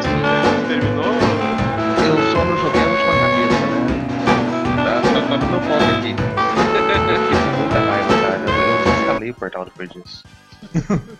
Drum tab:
HH |----p-------p---|----p-------p---|----p-------p---|----p-------p---|
SD |o-ooo-o-o-ooo-o-|o-ooo-o-o-ooo-o-|o-ooo-o-o-ooo-o-|o-ooo-o-o-ooo-o-|
BD |o---o---o---o---|o---o---o---o---|o---o---o---o---|o---o---o---o---|

HH |----p-------p---|----p-------p---|
SD |o-ooo-o-o-ooo-o-|o-ooo-o-o-ooo-o-|
BD |o---o---o---o---|o---o---o---o---|